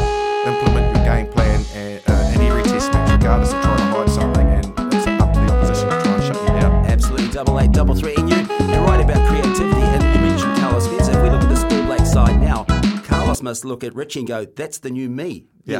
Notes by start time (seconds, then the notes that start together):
Already playing: G#4
0.66 E1 B3 F#4 G#4 D#5, kick, snare
0.95 E1 B3 F#4 G#4 D#5, kick, snare
1.37 E1 B3 F#4 G#4 D#5, kick, snare, crash
2.08 C#2 C#4 E4 G#4 B4 E5, kick, closed hi-hat, crash
2.22 muted clean electric guitar stroke
2.36 G#3 B3, muted clean electric guitar stroke, kick, closed hi-hat
2.50 E4 G#4 B4 E5, muted slap bass stroke, snare, closed hi-hat
2.64 B3, snare, closed hi-hat
2.79 C#4, muted slap bass stroke
2.93 G#1 E4 G#4 B4 E5, muted clean electric guitar stroke, closed hi-hat
3.07 G#3 C#4, kick, closed hi-hat
3.21 C#2 F#3 B3, muted clean electric guitar stroke, kick, closed hi-hat
3.35 muted clean electric guitar stroke
3.50 C#4, snare, closed hi-hat
3.63 B1 E3 E4 G#4 B4 E5, closed hi-hat
3.78 G#3, muted clean electric guitar stroke, snare, closed hi-hat
3.92 G#3, muted clean electric guitar stroke, closed hi-hat
4.07 C#2, muted clean electric guitar stroke, snare, open hi-hat
4.20 C2 B3 E4 G#4 B4 E5, closed hi-hat
4.34 C#2 C#4 E4 G#4 B4 E5, kick, closed hi-hat
4.63 muted clean electric guitar stroke, closed hi-hat
4.77 B3 E4 G#4 B4 E5, muted slap bass stroke, snare, closed hi-hat
4.91 G#4, muted clean electric guitar stroke, snare, closed hi-hat
5.05 G#3 E4, muted slap bass stroke
5.19 G#1 E4 G#4 B4 E5, muted clean electric guitar stroke, kick, closed hi-hat
5.34 G#3 C#4, muted clean electric guitar stroke, closed hi-hat
5.48 B3, muted clean electric guitar stroke, kick, closed hi-hat
5.62 G#2 F#3, muted clean electric guitar stroke
5.76 muted clean electric guitar stroke, snare, closed hi-hat
5.90 E3 B3 E4 G#4 B4 E5, closed hi-hat
6.04 G#3, snare, closed hi-hat
6.18 C#3, muted clean electric guitar stroke, closed hi-hat
6.32 G#3, muted clean electric guitar stroke, snare, open hi-hat
6.47 F1 G#3 E4 G#4 B4 E5, closed hi-hat
6.61 F#1 F#3 A#3 E4 G#4 D#5, kick, closed hi-hat
6.75 muted clean electric guitar stroke
6.89 A#3, muted clean electric guitar stroke, kick, closed hi-hat
7.03 A#3 E4 G#4 D#5, muted slap bass stroke, snare, closed hi-hat
7.17 A#3, muted clean electric guitar stroke, snare, closed hi-hat
7.33 muted slap bass stroke
7.46 C#2 A#3 E4 G#4 D#5, muted clean electric guitar stroke, closed hi-hat
7.60 G#3, muted clean electric guitar stroke, kick, closed hi-hat
7.74 F#2 F#3, muted clean electric guitar stroke, kick, closed hi-hat
7.89 muted clean electric guitar stroke
8.03 snare, closed hi-hat
8.16 E2 E3 A#3 E4 G#4 D#5, closed hi-hat
8.30 G#3 E4, muted clean electric guitar stroke, snare, closed hi-hat
8.44 muted clean electric guitar stroke, closed hi-hat
8.50 G#4
8.59 F#2, muted clean electric guitar stroke, snare, open hi-hat
8.68 G#4
8.73 F1 A#3 E4 G#4 D#5, closed hi-hat
8.86 F#1 F#3 A#3 E4 F#4 G#4 D#5, kick, closed hi-hat
9.02 closed hi-hat
9.15 G#4, muted clean electric guitar stroke, kick, closed hi-hat
9.29 F#3 A#3 E4 G#4 D#5, muted slap bass stroke, snare, closed hi-hat
9.42 F#4, snare, closed hi-hat
9.57 G#3, muted slap bass stroke
9.62 G4
9.72 C#2 A#3 E4 G#4 D#5, muted clean electric guitar stroke, kick, closed hi-hat
9.81 G#4
9.85 F#3, muted clean electric guitar stroke, closed hi-hat
10.00 E4, muted clean electric guitar stroke, muted slap bass stroke, kick, closed hi-hat
10.13 F#2 G#3, muted clean electric guitar stroke, closed hi-hat
10.29 muted clean electric guitar stroke, snare, closed hi-hat
10.37 C#4
10.42 G#3 A#3 E4 G#4 D#5, closed hi-hat
10.56 F#3, muted clean electric guitar stroke, snare, closed hi-hat
10.70 F#2, muted clean electric guitar stroke, closed hi-hat
10.75 A#3
10.85 muted clean electric guitar stroke, snare, open hi-hat
10.99 C2 F#3 A#3 E4 G#4 D#5, closed hi-hat
11.13 C#2 B3 C#4 E4 G#4 B4 E5, kick, closed hi-hat
11.27 muted clean electric guitar stroke
11.32 C#4
11.41 B3, muted clean electric guitar stroke, kick, closed hi-hat
11.51 E4
11.56 E4 G#4 B4 E5, muted slap bass stroke, snare, closed hi-hat
11.70 B3, muted clean electric guitar stroke, snare, closed hi-hat
11.84 muted slap bass stroke
11.98 G#1 E4 G#4 B4 E5, muted clean electric guitar stroke, closed hi-hat
12.12 G#3, muted clean electric guitar stroke, kick, closed hi-hat
12.26 C#2 F#3 E4 G#4 B4, muted clean electric guitar stroke, kick, closed hi-hat
12.41 muted clean electric guitar stroke
12.55 snare, closed hi-hat
12.68 B1 E3 E4 G#4 B4 E5, closed hi-hat
12.83 G#3, snare, closed hi-hat
12.97 muted clean electric guitar stroke, closed hi-hat
13.11 C#2 E4 G#4 B4 E5, muted clean electric guitar stroke, snare, open hi-hat
13.25 C2 B3, muted clean electric guitar stroke, closed hi-hat